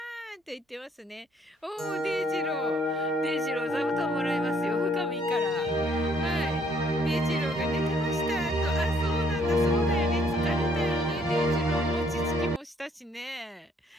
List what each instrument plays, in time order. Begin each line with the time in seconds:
1.77 harp D#3, bassoon D#3, clarinet D#4, oboe A#4, flute section G5, triangle
2.03 harp G3
2.28 harp D#4
3.23 harp G4
3.68 harp A#2, bassoon A#2, clarinet D4, flute section G#5
3.91 harp F3
4.14 harp G#3
4.63 harp A#4
4.88 harp G#4
5.14 harp A#4, violin section A#5
5.40 harp G#3
5.47 harp D#3
5.52 harp G3
5.56 harp D#4
5.61 harp A#4, violin section A#4 D#5
5.65 double bass section D#2, cello section D#3, viola section A#3 G4, violin section G5
6.15 viola section A#3 G4, violin section A#4 D#5
6.60 double bass section D#2, cello section D#3, viola section A#3 G4, violin section A#4 D#5
7.08 viola section A#3 G4, violin section A#4 D#5 C6
7.54 double bass section D#2, cello section D#3, viola section A#3 G4, violin section A#4 D#5 A#5
8.02 viola section A#3 G4, violin section A#4 D#5
8.48 double bass section D#2, cello section D#3, viola section A#3 G4, violin section A#4 D#5
8.95 viola section A#3 G4, violin section A#4 D#5
9.22 harp D#3
9.27 harp F3
9.32 harp D4
9.36 double bass section D#2, harp A#4
9.41 cello section D#3, viola section A#3 F4, violin section A#4 D5 G#5
9.87 viola section A#3 F4, violin section A#4 D5
10.31 double bass section D#2, cello section D#3, viola section A#3 F4, violin section A#4 D5 G5
10.75 viola section A#3 F4, violin section A#4 D5
11.19 double bass section D#2, cello section D#3, viola section A#3 F4, violin section A#4 D5 F5
11.65 viola section A#3 F4, violin section A#4 D5
12.10 double bass section D#2, cello section D#3, viola section A#3 F4, violin section A#4 D5